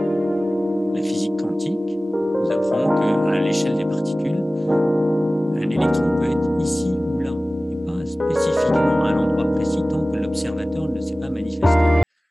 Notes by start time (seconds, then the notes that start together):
Already playing: G3 D4 D#4 F4 A#4
2.13 G4 A#4
2.35 C5
2.50 A#4 D5
2.71 C5 D#5
2.83 D#3 G#3 C4
2.87 D4 F4 A#4
4.68 D#3 G#3 C4 D4 F4 A#4
5.75 D#2 F#3 B3
5.80 C#4 D#4 A#4
8.20 G#4 B4
8.36 A#4 C#5
8.57 B4 D#5
8.68 D#2 G3 C4
8.73 D4 D#4 A#4
11.63 D#2 D#3 G3 D4 D#4 F4 A#4 D5 F5